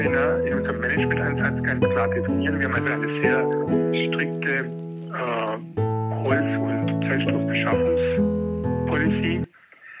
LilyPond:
\new Staff \with { instrumentName = "Nylon-string guitar" } { \time 2/4 \key e \mixolydian \tempo 4 = 66 << { b'4 gis'8 r8 | b'4. a'8 | gis'4. r8 | a'8 e''4 cis''8 |
b'4. r8 | } \\ { e,8 gis8 b,8 gis8 | fis,8 <a cis'>8 d8 <b fis'>8 | <e b e'>2 | a,8 cis'8 e8 cis'8 |
e,8 gis8 b,8 gis8 | } >> }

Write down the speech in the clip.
in, einer, in unserem Managementansatz ganz klar definieren. Wir haben also eine sehr strikte äh, Holz- und Zellstoffbeschaffungspolicy.